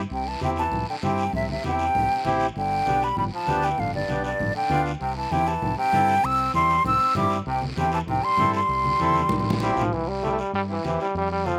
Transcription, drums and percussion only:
0.10 long guiro medium
0.41 high conga medium
0.41 short guiro medium
0.56 short guiro medium
0.72 low conga medium
0.72 long guiro medium
1.02 high conga medium
1.02 short guiro medium
1.18 short guiro medium
1.33 low conga medium
1.33 long guiro medium
1.49 high conga medium
1.64 high conga medium
1.64 short guiro medium
1.79 short guiro medium
1.95 low conga medium
1.95 long guiro medium
2.25 high conga medium
2.25 short guiro medium
2.40 short guiro medium
2.56 long guiro medium
2.87 high conga medium
2.87 short guiro medium
3.02 short guiro medium
3.17 low conga medium
3.17 long guiro medium
3.47 high conga medium
3.47 short guiro medium
3.63 short guiro medium
3.78 low conga medium
3.78 long guiro medium
3.94 high conga medium
4.08 high conga medium
4.08 short guiro medium
4.24 short guiro medium
4.40 low conga medium
4.40 long guiro medium
4.70 high conga medium
4.70 short guiro medium
4.86 short guiro medium
5.01 long guiro medium
5.32 high conga medium
5.32 short guiro medium
5.46 short guiro medium
5.62 low conga medium
5.62 long guiro medium
5.93 high conga medium
5.93 short guiro medium
6.08 short guiro medium
6.24 long guiro medium
6.54 high conga medium
6.54 short guiro medium
6.70 short guiro medium
6.84 low conga medium
6.84 long guiro medium
7.15 high conga medium
7.15 low conga medium
7.15 short guiro medium
7.30 short guiro medium
7.46 long guiro medium
7.62 high conga medium
7.77 high conga medium
7.77 short guiro medium
7.92 short guiro medium
8.08 low conga medium
8.08 long guiro medium
8.39 high conga medium
8.39 low conga medium
8.39 short guiro medium
8.54 short guiro medium
8.69 long guiro medium
8.84 high conga medium
8.99 high conga medium
8.99 short guiro medium
9.10 high conga medium
9.15 short guiro medium
9.20 high conga medium
9.29 low conga medium
9.29 long guiro medium
9.40 low conga medium
9.50 low conga loud
9.60 low conga medium
9.60 short guiro medium
9.77 short guiro medium
9.81 low conga loud
9.93 long guiro medium
10.23 high conga medium
10.23 short guiro medium
10.38 short guiro medium
10.54 long guiro medium
10.85 high conga medium
10.85 short guiro medium
11.00 short guiro medium
11.15 long guiro medium
11.46 high conga medium
11.46 short guiro medium

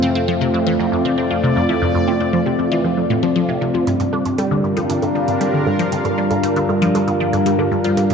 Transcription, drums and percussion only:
3.87 closed hi-hat medium
4.00 closed hi-hat soft
4.13 low bongo soft
4.25 closed hi-hat soft
4.38 closed hi-hat medium
4.38 low bongo medium
4.77 closed hi-hat soft
4.77 low bongo soft
4.90 closed hi-hat medium
5.02 closed hi-hat soft
5.02 low bongo medium
5.28 closed hi-hat soft
5.41 closed hi-hat medium
5.41 low bongo soft
5.66 low bongo medium
5.79 closed hi-hat medium
5.92 closed hi-hat medium
6.05 closed hi-hat soft
6.05 low bongo soft
6.31 closed hi-hat medium
6.31 low bongo medium
6.43 closed hi-hat medium
6.56 closed hi-hat soft
6.69 low bongo soft
6.82 closed hi-hat medium
6.95 closed hi-hat medium
6.95 low bongo medium
7.08 closed hi-hat soft
7.33 closed hi-hat medium
7.33 low bongo soft
7.46 closed hi-hat medium
7.59 low bongo medium
7.84 closed hi-hat medium
7.97 closed hi-hat medium
7.97 low bongo soft
8.10 closed hi-hat soft

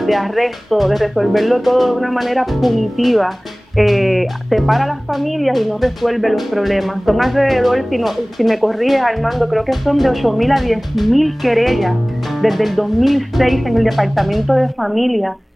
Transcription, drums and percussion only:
0.11 brush sweep soft
0.11 snare soft
0.53 snare medium
0.80 snare soft
0.95 brush sweep medium
0.95 snare soft
1.37 snare medium
1.64 snare soft
1.79 brush sweep soft
1.79 snare soft
2.20 snare medium
2.47 snare soft
2.62 brush sweep soft
2.62 snare soft
3.03 snare medium
3.31 snare soft
3.45 brush sweep soft
3.45 snare soft
3.87 snare medium
4.29 brush sweep soft
4.29 snare soft
4.71 snare medium
5.13 brush sweep soft
5.13 snare soft
5.54 snare medium
5.81 snare soft
5.96 brush sweep soft
5.96 snare soft
6.38 snare medium
6.65 snare soft
6.80 brush sweep medium
6.80 snare soft
7.22 snare medium
7.49 snare soft
7.64 brush sweep medium
7.64 snare soft
8.05 snare medium
8.32 snare soft
8.47 brush sweep soft
8.47 snare soft
8.89 snare medium
9.30 brush sweep medium
9.30 snare soft
9.72 snare medium
9.99 snare soft
10.14 brush sweep soft
10.14 snare soft
10.56 snare medium
10.82 snare soft
10.98 brush sweep medium
10.98 snare medium
11.40 snare medium
11.66 snare soft
11.81 brush sweep soft
11.81 snare soft
12.23 snare medium
12.49 snare soft
12.64 brush sweep soft
12.64 snare soft
13.06 snare medium
13.33 snare soft
13.49 brush sweep soft
13.49 snare soft
13.90 snare medium
14.17 snare soft
14.32 brush sweep soft
14.32 snare medium

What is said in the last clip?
de arresto, de resolverlo todo de una manera punitiva, eh, separa a las familias y no resuelve los problemas. Son alrededor, si, no, si me corriges Armando, creo que son de 8 mil a 10 mil querellas desde el 2006 en el Departamento de Familia.